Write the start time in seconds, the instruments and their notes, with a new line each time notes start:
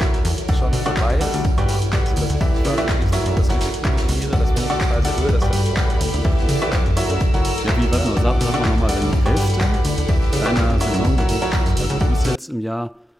Already playing: ambient pad F#4 E5
0.01 grand piano F#3 E4 F#4 A#4 C#5 E5, kick, snare, clap, closed hi-hat, tambourine
0.14 snare, closed hi-hat, tambourine
0.25 analog synth bass E2, closed hi-hat, open hi-hat, tambourine
0.38 closed hi-hat, tambourine
0.48 analog synth bass D2, grand piano D3 D4 F#4 A4 D5 F#5, ambient pad E4, kick, closed hi-hat, tambourine
0.62 tambourine
0.72 analog synth bass B2, closed hi-hat, open hi-hat, tambourine
0.85 grand piano D3 D4 F#4 A4 D5 F#5, snare, closed hi-hat, tambourine, high woodblock
0.92 ambient pad A4 D5 F#5
0.97 kick, snare, clap, closed hi-hat, tambourine
1.09 analog synth bass D2, closed hi-hat, tambourine
1.21 grand piano G3 D4 F#4 A4 D5 F#5, closed hi-hat, open hi-hat, tambourine
1.34 analog synth bass D2, closed hi-hat, tambourine
1.44 kick, closed hi-hat, tambourine
1.57 analog synth bass G2, grand piano G3 F#4 G4 B4 D5 G5, snare, closed hi-hat, tambourine, high woodblock
1.68 analog synth bass G2, closed hi-hat, open hi-hat, tambourine
1.81 closed hi-hat, tambourine
1.92 grand piano G3 F#4 G4 B4 D5 F#5, kick, snare, clap, closed hi-hat, tambourine
2.05 closed hi-hat, tambourine
2.16 analog synth bass D2, closed hi-hat, open hi-hat, tambourine
2.30 analog synth bass D2, closed hi-hat, tambourine
2.41 analog synth bass E2, grand piano E3 E4 G4 B4 D5 E5, kick, open hi-hat, tambourine
2.54 snare, tambourine
2.64 analog synth bass C#3, closed hi-hat, open hi-hat, tambourine
2.77 grand piano E3 E4 G4 B4 D5 E5, snare, closed hi-hat, tambourine, high woodblock
2.88 kick, snare, clap, closed hi-hat, tambourine
3.01 analog synth bass F#2, closed hi-hat, tambourine
3.12 grand piano F#3 E4 F#4 A#4 C#5 E5, ambient pad F#4, snare, closed hi-hat, open hi-hat, tambourine, high woodblock
3.26 analog synth bass F#2, closed hi-hat, tambourine
3.37 analog synth bass F#1, kick, closed hi-hat, tambourine
3.49 grand piano F#3 E4 F#4 A#4 C#5 F#5, snare, closed hi-hat, tambourine
3.61 snare, closed hi-hat, open hi-hat, tambourine
3.67 ambient pad E5
3.73 closed hi-hat, tambourine
3.84 grand piano F#3 E4 F#4 A#4 C#5 E5, kick, clap, closed hi-hat, tambourine
3.97 snare, closed hi-hat
4.08 analog synth bass C#2, open hi-hat, tambourine
4.22 closed hi-hat, tambourine
4.33 analog synth bass D2, grand piano D3 D4 F#4 A4 D5 F#5, ambient pad E4, violin section A4 F#5 D6, kick, closed hi-hat, tambourine
4.44 ambient pad A4, tambourine
4.56 analog synth bass B2, closed hi-hat, open hi-hat, ride, tambourine
4.70 grand piano D3 D4 F#4 A4 D5 F#5, snare, closed hi-hat, tambourine, high woodblock
4.76 ambient pad D5 F#5, tambourine
4.81 kick, snare, clap, closed hi-hat
4.94 analog synth bass D2, closed hi-hat
5.05 grand piano G3 D4 F#4 A4 D5 F#5, closed hi-hat, open hi-hat, ride, tambourine
5.18 analog synth bass D2, closed hi-hat, tambourine
5.29 violin section G4 B5, kick, closed hi-hat, tambourine
5.41 analog synth bass G2, grand piano G3 F#4 G4 B4 D5 G5, snare, closed hi-hat, tambourine, high woodblock
5.53 analog synth bass G2, closed hi-hat, open hi-hat, ride, tambourine
5.65 closed hi-hat, tambourine
5.77 grand piano G3 F#4 G4 B4 D5 F#5, kick, snare, clap, closed hi-hat, tambourine
5.90 closed hi-hat, tambourine
6.01 analog synth bass D2, closed hi-hat, open hi-hat, ride, tambourine
6.14 analog synth bass D2, closed hi-hat, tambourine
6.24 analog synth bass E2, grand piano E3 E4 G4 B4 D5 E5, violin section E5 D6, kick, open hi-hat, tambourine
6.38 snare, tambourine
6.48 analog synth bass C#3, closed hi-hat, open hi-hat, ride, tambourine
6.62 grand piano E3 E4 G4 B4 D5 E5, snare, closed hi-hat, tambourine, high woodblock
6.72 kick, snare, clap, closed hi-hat, tambourine
6.86 analog synth bass F#2, closed hi-hat, tambourine
6.97 grand piano F#3 E4 F#4 A#4 C#5 E5, ambient pad F#4, violin section A#4 F#5 E6, closed hi-hat, open hi-hat, ride, tambourine, high woodblock
7.09 analog synth bass F#2, closed hi-hat, tambourine
7.15 ambient pad A#4
7.20 analog synth bass F#1, kick, closed hi-hat, tambourine
7.34 grand piano F#3 E4 F#4 A#4 C#5 F#5, snare, closed hi-hat, tambourine
7.45 closed hi-hat, open hi-hat, ride, tambourine
7.51 ambient pad E5
7.57 snare, closed hi-hat, tambourine
7.69 grand piano F#3 E4 F#4 A#4 C#5 E5, kick, snare, clap, closed hi-hat, tambourine
7.82 snare, closed hi-hat, tambourine
7.92 analog synth bass E2, closed hi-hat, open hi-hat, ride, tambourine
8.06 closed hi-hat, tambourine
8.16 analog synth bass D2, grand piano D3 D4 F#4 A4 D5 F#5, ambient pad E4, violin section A4 D6, kick, closed hi-hat, tambourine
8.30 tambourine
8.41 analog synth bass B2, closed hi-hat, open hi-hat, ride, tambourine
8.54 grand piano D3 D4 F#4 A4 D5 F#5, ambient pad D5 F#5, snare, closed hi-hat, tambourine, high woodblock
8.61 ambient pad A4
8.65 kick, snare, clap, closed hi-hat, tambourine
8.78 analog synth bass D2, closed hi-hat, tambourine
8.88 grand piano G3 D4 F#4 A4 D5 F#5, closed hi-hat, open hi-hat, ride, tambourine
9.02 analog synth bass D2, closed hi-hat, tambourine
9.13 violin section G4 F#5 B5, kick, closed hi-hat, tambourine
9.25 analog synth bass G2, grand piano G3 F#4 G4 B4 D5 G5, snare, closed hi-hat, tambourine, high woodblock
9.36 analog synth bass G2, closed hi-hat, open hi-hat, ride, tambourine
9.50 closed hi-hat, tambourine
9.60 grand piano G3 F#4 G4 B4 D5 F#5, kick, snare, clap, closed hi-hat, tambourine
9.74 closed hi-hat, tambourine
9.84 analog synth bass D2, closed hi-hat, open hi-hat, ride, tambourine
9.98 analog synth bass D2, closed hi-hat, tambourine
10.08 analog synth bass E2, grand piano E3 E4 G4 B4 D5 E5, violin section E5 D6, kick, open hi-hat, tambourine
10.22 snare, tambourine
10.32 analog synth bass C#3, closed hi-hat, open hi-hat, ride, tambourine
10.45 grand piano E3 E4 G4 B4 D5 E5, snare, closed hi-hat, tambourine, high woodblock
10.56 kick, snare, clap, closed hi-hat, tambourine
10.70 analog synth bass F#2, closed hi-hat, tambourine
10.80 grand piano F#3 E4 F#4 A#4 C#5 E5, ambient pad F#4, violin section A#4 F#5 E6, closed hi-hat, open hi-hat, ride, tambourine, high woodblock
10.94 analog synth bass F#2, closed hi-hat, tambourine
11.04 analog synth bass F#1, kick, closed hi-hat, tambourine
11.18 grand piano F#3 E4 F#4 A#4 C#5 F#5, snare, closed hi-hat, tambourine
11.29 closed hi-hat, open hi-hat, ride, tambourine
11.34 ambient pad E5
11.42 grand piano F#3 E4 F#4 A#4 C#5 A#5, snare, closed hi-hat, tambourine
11.53 grand piano F#3 E4 F#4 A#4 C#5 F#5, kick, snare, clap, closed hi-hat, tambourine
11.66 analog synth bass F#2, snare, closed hi-hat, tambourine
11.77 analog synth bass F#1, closed hi-hat, open hi-hat, ride, tambourine
11.89 analog synth bass C#3, closed hi-hat, tambourine
12.00 analog synth bass D2, grand piano D3 D4 F#4 A4 D5 F#5, ambient pad E4, violin section A4 F#5 D6, kick, closed hi-hat, tambourine
12.13 tambourine
12.24 analog synth bass B2, closed hi-hat, open hi-hat, ride, tambourine